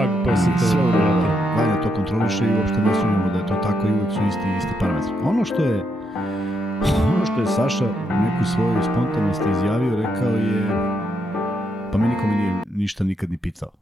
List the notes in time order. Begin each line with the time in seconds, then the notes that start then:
Already playing: G2 G3 A3 D4 G4
0.28 C2 F3
0.93 A#3 D#4 G4
1.25 D#3
1.57 A#3 D#4 G4
2.20 G2 G3
2.84 A3 D4 G4
3.01 F3
3.16 G3
3.33 F3
3.48 G3 A3 D4 G4
4.15 F2 A#3
4.81 A3 C4 D#4 C5
5.50 C4 D#4 C5
6.15 G2 G3
6.81 A3 D4 G4
7.46 G3 A3 D4 G4
7.95 D#3
8.10 C2 F3
8.75 A#3 D#4 G4
9.07 D#3
9.40 A#3 D#4 G4
10.02 G2 G3
10.68 A3 D4 G4
10.99 F3
11.32 G3 A3 D4 G4
12.01 F2 A#3